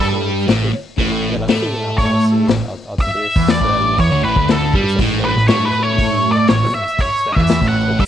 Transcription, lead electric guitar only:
0.00 0.07 A4 medium
1.98 2.21 C#5 medium
3.01 3.51 E5 loud
3.50 3.99 D5 loud
4.00 4.24 C#5 medium
4.24 4.50 B4 medium
4.50 4.73 A4 medium
5.25 5.48 B4 medium
5.48 5.65 C#5 medium
5.65 5.83 B4 medium
5.83 6.31 C#5 medium
6.32 6.48 D5 medium
6.49 6.72 C#5 medium
6.74 7.00 E5 loud
7.00 7.35 C#5 loud
7.32 7.67 E5 loud
7.68 8.00 F#5 medium
8.00 8.06 E5 medium

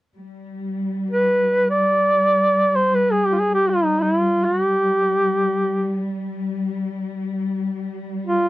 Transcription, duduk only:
1.10 1.67 B4 medium
1.70 2.77 D5 medium
2.76 2.96 C5 medium
2.95 3.13 B4 medium
3.12 3.28 G#4 medium
3.27 3.34 G4 medium
3.32 3.36 F4 soft
3.32 3.41 G4 medium
3.40 3.53 G#4 medium
3.54 3.71 G4 medium
3.69 3.86 F4 medium
3.85 4.04 D#4 medium
4.02 4.19 E4 medium
4.19 4.46 F4 medium
4.44 4.62 F#4 medium
4.62 6.14 G4 medium
8.26 8.49 F4 medium

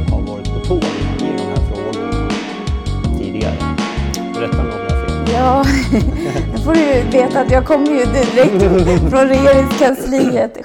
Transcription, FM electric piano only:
0.06 1.14 F#3 medium
0.06 1.14 A#3 medium
0.06 1.15 C#4 medium
0.06 1.15 D#4 medium
1.18 2.99 F#3 medium
1.18 3.00 A#3 medium
1.18 3.00 C#4 medium
1.18 3.01 D#4 medium
3.03 4.10 F#3 medium
3.03 4.11 A#3 medium
3.03 4.11 C#4 medium
3.03 4.12 F4 medium
4.14 5.96 F#3 medium
4.14 5.96 A#3 medium
4.14 5.97 C#4 medium
4.14 5.97 F4 medium
5.99 7.07 F#3 medium
5.99 7.07 A#3 medium
5.99 7.08 C#4 medium
5.99 7.08 D#4 medium
7.10 8.92 F#3 medium
7.10 8.92 A#3 medium
7.10 8.93 C#4 medium
7.10 8.93 D#4 medium
8.96 9.89 F#3 medium
8.96 9.89 A#3 medium
8.96 9.89 C#4 medium
8.96 9.89 F4 medium

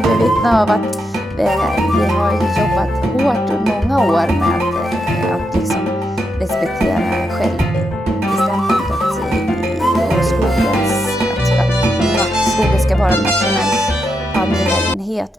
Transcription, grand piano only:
0.04 0.30 F3 loud
0.04 0.30 F4 medium
0.04 0.30 F5 medium
0.36 0.61 A3 medium
0.36 0.62 A4 medium
0.36 0.62 C5 medium
0.67 0.80 G3 medium
0.67 0.80 G4 medium
0.67 0.80 G5 medium
0.83 1.09 G3 medium
0.83 1.09 G4 medium
0.83 1.09 G5 medium
1.15 1.40 B3 medium
1.15 1.41 B4 medium
1.15 1.41 D5 medium
1.46 1.59 G3 medium
1.46 1.59 G4 medium
1.46 1.59 G5 medium
1.62 1.88 B3 medium
1.62 1.88 B4 medium
1.62 1.88 D5 medium
1.94 2.19 F3 medium
1.94 2.19 F4 loud
1.94 2.20 F5 medium
2.25 2.51 A3 medium
2.25 2.51 A4 medium
2.25 2.51 C5 medium
2.56 2.82 F3 medium
2.56 2.82 F4 medium
2.56 2.82 F5 medium
2.88 3.13 A3 medium
2.88 3.14 A4 medium
2.88 3.14 C5 medium
3.19 3.32 G3 loud
3.19 3.32 G4 medium
3.19 3.32 G5 medium
3.35 3.61 G3 medium
3.35 3.61 G4 medium
3.35 3.61 G5 medium
3.66 3.92 B3 medium
3.66 3.92 B4 medium
3.66 3.92 D5 medium
3.98 4.11 G3 medium
3.98 4.11 G4 medium
3.98 4.11 G5 medium
4.13 4.39 B3 medium
4.13 4.39 B4 medium
4.13 4.39 D5 medium
4.45 4.70 F3 loud
4.45 4.71 F4 medium
4.45 4.71 F5 medium
4.76 5.02 A3 medium
4.76 5.02 A4 medium
4.76 5.02 C5 medium
5.07 5.33 F3 medium
5.07 5.33 F4 medium
5.07 5.33 F5 medium
5.39 5.65 A3 medium
5.39 5.65 A4 medium
5.39 5.65 C5 medium
5.70 5.83 G3 loud
5.70 5.83 G4 medium
5.70 5.83 G5 medium
5.86 6.12 G3 medium
5.86 6.12 G4 medium
5.86 6.12 G5 medium
6.18 6.43 B3 medium
6.18 6.44 B4 medium
6.18 6.44 D5 medium
6.49 6.62 G3 medium
6.49 6.62 G4 medium
6.49 6.62 G5 medium
6.65 6.91 B3 medium
6.65 6.91 B4 medium
6.65 6.91 D5 medium
6.96 7.22 F3 medium
6.96 7.22 F4 loud
6.96 7.22 F5 medium
7.28 7.54 A3 medium
7.28 7.54 A4 medium
7.28 7.54 C5 medium
7.59 7.85 F3 medium
7.59 7.85 F4 medium
7.59 7.85 F5 medium
7.91 8.16 A3 medium
7.91 8.17 A4 medium
7.91 8.17 C5 medium
8.22 8.35 G3 loud
8.22 8.35 G4 loud
8.22 8.35 G5 loud
8.38 8.64 G3 medium
8.38 8.64 G4 medium
8.38 8.64 G5 medium
8.69 8.95 B3 medium
8.69 8.95 B4 medium
8.69 8.95 D5 medium
9.00 9.13 G3 medium
9.00 9.14 G4 medium
9.00 9.14 G5 medium
9.16 9.42 B3 medium
9.16 9.42 B4 medium
9.16 9.42 D5 medium
9.48 9.74 F3 medium
9.48 9.74 F4 medium
9.48 9.74 F5 medium
9.79 10.05 A3 medium
9.79 10.05 A4 medium
9.79 10.05 C5 medium
10.11 10.37 F3 loud
10.11 10.37 F4 medium
10.11 10.37 F5 medium
10.42 10.68 A3 medium
10.42 10.68 A4 medium
10.42 10.68 C5 medium
10.74 10.86 G3 loud
10.74 10.87 G4 loud
10.74 10.87 G5 loud
10.89 11.02 G3 medium
10.89 11.02 G4 medium
10.89 11.02 G5 medium
11.05 11.31 B3 medium
11.05 11.31 B4 medium
11.05 11.31 D5 medium
11.36 11.62 B3 medium
11.36 11.62 B4 medium
11.36 11.62 D5 medium
11.67 11.93 B3 medium
11.67 11.94 B4 medium
11.67 11.94 D5 medium
11.99 12.25 F3 loud
11.99 12.25 F4 medium
11.99 12.25 F5 loud
12.30 12.56 A3 medium
12.30 12.56 A4 medium
12.30 12.57 C5 medium
12.62 12.88 A3 medium
12.62 12.88 A4 medium
12.62 12.88 C5 medium
12.94 13.07 F3 medium
12.94 13.07 F4 medium
12.94 13.07 F5 medium
13.09 13.35 A3 medium
13.09 13.35 A4 medium
13.09 13.35 C5 medium
13.41 13.54 G3 loud
13.41 13.54 G4 medium
13.41 13.54 G5 medium
13.56 13.82 B3 medium
13.56 13.82 B4 medium
13.56 13.82 D5 medium
13.88 14.14 B3 medium
13.88 14.14 B4 medium
13.88 14.14 D5 medium
14.19 14.45 B3 medium
14.19 14.45 B4 medium
14.19 14.45 D5 medium
14.50 14.76 F3 loud
14.50 14.76 F4 loud
14.50 14.77 F5 medium
14.82 14.94 A3 medium
14.82 14.94 A4 medium
14.82 14.94 C5 medium

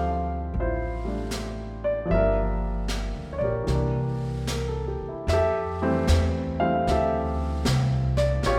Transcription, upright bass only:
0.00 0.50 D2 medium
0.54 2.06 A1 medium
2.11 3.11 G1 medium
3.15 3.40 D2 soft
3.41 3.65 A#1 medium
3.67 4.96 C2 medium
5.01 muted upright bass stroke soft
5.27 6.05 F2 medium
6.08 6.85 E2 medium
6.87 7.63 D2 medium
7.65 8.41 C2 medium
8.44 8.59 A1 medium

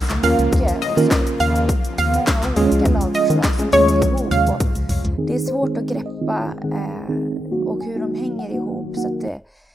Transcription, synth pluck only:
0.24 0.34 F5 medium
0.82 0.92 D#5 medium
1.40 1.60 F5 medium
1.98 2.18 F5 medium
3.15 3.25 D#5 medium
3.73 4.15 C#5 medium
4.31 4.42 F5 medium
5.48 5.58 C5 medium
6.06 6.26 D#5 medium
6.64 6.84 F#5 medium
7.81 7.91 G#5 medium
8.39 8.81 F#5 medium
8.97 9.08 F#5 medium

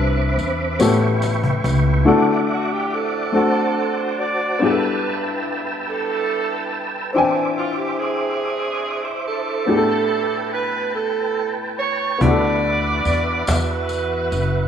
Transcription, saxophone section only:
0.00 1.20 D4 medium
0.00 1.20 F4 medium
0.00 1.21 B4 loud
2.53 2.71 F#4 medium
2.73 2.92 G4 medium
2.94 4.16 C4 medium
2.94 4.16 D4 medium
2.94 3.99 A4 medium
3.99 4.20 C5 medium
4.19 4.61 D5 loud
4.63 5.85 D4 medium
4.63 5.85 E4 medium
4.63 5.47 B4 medium
5.89 7.11 D4 medium
5.89 7.11 E4 medium
5.89 6.79 A4 loud
7.58 7.77 F4 medium
7.78 7.99 G4 medium
7.99 9.22 C4 medium
7.99 9.22 D4 medium
7.99 9.04 G#4 medium
9.04 9.24 C5 medium
9.28 10.49 D4 medium
9.28 10.50 E4 medium
9.28 10.53 A4 loud
10.53 10.92 B4 medium
10.96 11.52 A4 medium
11.79 12.18 C#5 loud
12.22 13.44 F#4 medium
12.22 13.44 B4 medium
12.22 13.48 D5 loud
13.49 14.68 E4 medium
13.49 14.68 F#4 medium
13.49 14.68 B4 loud

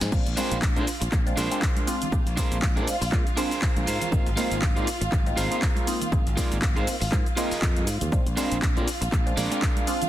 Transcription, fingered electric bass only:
0.01 0.09 G#2 loud
0.12 0.23 A#1 loud
0.26 0.34 A#1 loud
0.51 0.78 A#1 medium
0.77 0.84 A#2 medium
1.01 1.09 A#1 loud
1.12 1.31 A#1 loud
1.37 1.48 A#1 loud
2.12 2.23 A#1 medium
2.26 2.34 A#1 loud
2.52 2.78 A#1 medium
2.76 2.84 A#2 medium
2.87 muted fingered electric bass stroke soft
3.01 3.09 A#1 medium
3.12 3.23 A#2 medium
3.76 3.84 A#1 medium
3.87 3.98 G#2 medium
4.12 4.23 G#1 loud
4.26 4.34 G#1 loud
4.51 4.78 G#1 medium
4.76 4.84 G#2 medium
5.01 5.09 G#1 medium
5.37 5.47 G#1 loud
6.12 6.23 G#1 loud
6.26 6.34 G#1 loud
6.52 6.78 G#1 medium
6.76 6.84 G#2 medium
6.87 muted fingered electric bass stroke soft
7.01 7.09 G#1 loud
7.12 7.23 G#2 medium
7.52 muted fingered electric bass stroke soft
7.62 7.87 F2 medium
7.87 7.98 G#2 loud
8.02 8.09 D#2 loud
8.12 8.23 A#1 medium
8.27 8.34 A#1 medium
8.52 8.78 A#1 medium
8.77 8.84 A#2 medium
9.01 9.09 A#1 loud
9.12 9.31 A#1 loud
9.37 9.48 A#1 loud

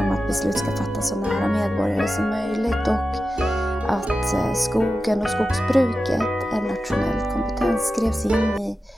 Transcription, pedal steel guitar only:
0.00 0.99 G#4 medium
0.00 1.01 C#5 medium
1.31 1.95 A#4 medium
1.31 1.84 C#5 medium
1.84 1.98 B4 medium
1.99 2.65 C#5 medium
1.99 2.65 F5 medium
2.72 3.41 C#5 medium
2.72 3.45 F#5 medium
3.41 4.06 C#5 medium
3.41 3.45 F5 medium
3.41 3.81 F5 medium
4.10 4.76 B4 medium
4.10 4.76 D#5 medium
5.25 5.48 D#5 medium
5.25 5.51 F#5 medium
5.50 6.16 B4 medium
5.50 6.00 D#5 medium
6.00 6.16 C#5 medium
6.21 6.87 B4 medium
6.21 6.92 D#5 medium
6.92 7.57 B4 medium
6.92 7.61 D5 medium
7.61 8.27 G4 medium
7.61 7.72 D5 medium
7.72 8.33 C#5 medium
8.33 8.58 B4 medium
8.33 8.58 D5 medium

